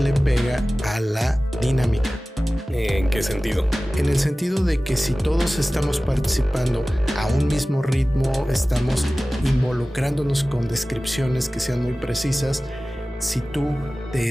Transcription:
Already playing: wobble bass A1, ambient pad A3 A4 C5 E5
0.16 kick, closed hi-hat
0.37 snare, clap, closed hi-hat
0.58 wobble bass E1, closed hi-hat
0.69 closed hi-hat
0.79 wobble bass A1, closed hi-hat
1.21 kick, closed hi-hat
1.53 wobble bass A1, closed hi-hat
1.63 closed hi-hat
1.84 kick, closed hi-hat
1.95 wobble bass B1
2.05 snare, clap, closed hi-hat
2.26 closed hi-hat
2.37 wobble bass A1, closed hi-hat
2.47 closed hi-hat
2.58 snare
2.68 kick
2.89 wobble bass G1, ambient pad G3 G4 B4 D5, kick, closed hi-hat
3.00 wobble bass G1
3.21 closed hi-hat
3.31 wobble bass G1, closed hi-hat
3.52 kick, closed hi-hat
3.73 snare, clap, closed hi-hat
3.94 wobble bass D2, closed hi-hat
4.05 closed hi-hat
4.15 wobble bass G1, closed hi-hat
4.57 kick, closed hi-hat
4.89 wobble bass G1, closed hi-hat
4.99 closed hi-hat
5.20 kick, closed hi-hat
5.31 wobble bass G1
5.41 snare, clap, closed hi-hat
5.62 closed hi-hat
5.72 wobble bass B1, closed hi-hat
5.82 closed hi-hat
6.03 kick
6.14 wobble bass G1
6.24 wobble bass G1, kick, closed hi-hat
6.35 wobble bass G1
6.56 closed hi-hat
6.66 wobble bass G1, closed hi-hat
6.87 kick, closed hi-hat
7.08 snare, clap, closed hi-hat
7.29 wobble bass D2, closed hi-hat
7.40 closed hi-hat
7.50 wobble bass G1, closed hi-hat
7.92 kick, closed hi-hat
8.24 wobble bass G1, closed hi-hat
8.34 closed hi-hat
8.55 kick, closed hi-hat
8.76 snare, closed hi-hat
8.87 wobble bass G1, snare
8.97 wobble bass D2, closed hi-hat
9.04 snare, closed hi-hat
9.18 wobble bass B1, snare, closed hi-hat
9.32 snare
9.39 wobble bass G1, kick
9.46 snare
9.60 wobble bass A1, ambient pad A3 A4 C5 E5, crash
12.96 wobble bass A1, ambient pad D5 F#5

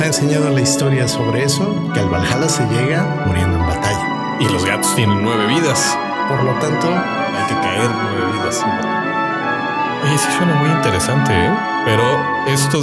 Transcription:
Already playing: double bass section B1, cello section B2, viola section F#4 B4, violin section B4 D5
0.04 french horn section D4
0.11 double bass section A1, timpani A2, cello section A2, french horn section C#4, viola section A4 C#5, violin section E5
0.19 timpani A2
0.27 timpani A2
0.34 timpani A2
0.43 timpani A2
0.50 timpani A2
0.57 timpani A2, violin section A5
0.66 timpani A2
0.74 timpani A2
0.82 timpani A2
0.90 timpani A2
1.02 violin section B5
1.06 timpani A2
1.14 timpani A2
1.22 timpani A2
1.29 timpani A2
1.38 timpani A2
1.46 timpani A2, violin section C#6
1.54 timpani A2
1.61 timpani A2
1.69 timpani A2
1.77 timpani A2
1.88 double bass section D2, cello section D3, french horn section F#3 D4, viola section F#4, violin section F#4 F#5, trumpet section B4, oboe F#5, flute D6
2.10 oboe F#5, flute D6
2.31 viola section E4, trumpet section A4, oboe F#5, flute D6
2.52 viola section D4, oboe F#5, flute D6
2.74 violin section D4 F#5, viola section F#4, trumpet section D5, oboe F#5, flute D6
2.95 trumpet section B4, oboe F#5, flute D6
3.17 double bass section C#2, cello section C#3, viola section F#4, trumpet section A4, oboe F#5, violin section A5, flute D6
3.38 viola section E4, oboe F#5, flute D6
3.60 double bass section B1, cello section B2, french horn section B3, violin section D4 B5, viola section D4, trumpet section G4, oboe B5, flute D6
3.81 oboe B5, violin section B5, flute D6
4.00 double bass section A1, cello section A2, viola section C#4, trumpet section F#4, oboe B5, flute D6
4.23 oboe B5, flute D6
4.44 double bass section G1, cello section G2, viola section B3, violin section E4 B5, french horn section E4, oboe B5, flute E6
4.66 oboe B5, flute E6
4.86 viola section D4, oboe B5, flute E6
5.07 viola section E4, oboe B5, flute E6
5.28 double bass section G#1, cello section G#2, french horn section D4, viola section F4, violin section F4 G#5, trumpet section G#4, oboe B5, flute D6
5.49 trumpet section B4, oboe B5, flute D6
5.69 viola section F4, violin section F4 G#5, trumpet section C#5, oboe B5, flute D6
5.90 trumpet section D5, oboe B5, flute D6
6.12 violin section D4 B5, trumpet section B4, oboe B5, flute D6
6.32 trumpet section C#5, oboe B5, flute D6
6.53 double bass section B1, cello section B2, trumpet section D5, violin section B5, oboe B5, flute D6
6.74 trumpet section F5, oboe B5, flute D6
6.94 double bass section A1, cello section A2, timpani A2, french horn section G3 C#4, viola section C#4, violin section E4 C#6, trumpet section E5, oboe G5, flute C#6
7.15 trumpet section D5, oboe G5, flute C#6
7.36 viola section E4, trumpet section C#5, oboe G5, flute C#6
7.56 trumpet section B4, oboe G5, flute C#6
7.77 double bass section A#1, cello section A#2, french horn section F#3 E4, viola section F#4, violin section F#4 C#6, trumpet section A#4, oboe F#5, flute E6
7.98 trumpet section C#5, oboe F#5, flute E6
8.18 violin section F#4 C#6, trumpet section A#4, oboe F#5, flute E6
8.39 trumpet section D5, oboe F#5, flute E6
8.59 double bass section A1, cello section A2, timpani A2, french horn section A3 E4, viola section F#4, violin section A4 A5, trumpet section C#5, oboe A5, flute E6
9.00 double bass section C#2, cello section C#3, viola section E4, violin section A4 A5, trumpet section E5
9.31 trumpet section F#5
9.41 double bass section B1, cello section B2, french horn section G#3 D4, viola section D4, violin section B4, trumpet section G#5, oboe G#5, flute D6
9.72 trumpet section A5
9.82 viola section D4, violin section G#4 B5, trumpet section G#5
10.24 double bass section C#2, cello section C#3, french horn section A3 E4, viola section C#4, violin section A4 A5, trumpet section F#5, oboe A5
10.46 viola section A3
10.66 violin section A4, trumpet section E5
10.88 trumpet section E5
11.09 french horn section A3 E4, violin section F#4, trumpet section F#5, flute C#6
11.30 violin section E4
11.51 viola section E4, violin section A4 C#6, trumpet section E5
11.93 double bass section F#1, cello section F#2, french horn section A3 F#4, viola section C#4, violin section F#4 A5, trumpet section B4
12.35 viola section C#4, violin section F#4 A5, trumpet section A4

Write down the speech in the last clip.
ha enseñado la historia sobre eso? Que al Valhalla se llega muriendo en batalla. Y los gatos tienen nueve vidas. Por lo tanto, Hay que caer nueve vidas en batalla. Oye, sí suena muy interesante, ¿eh? Pero esto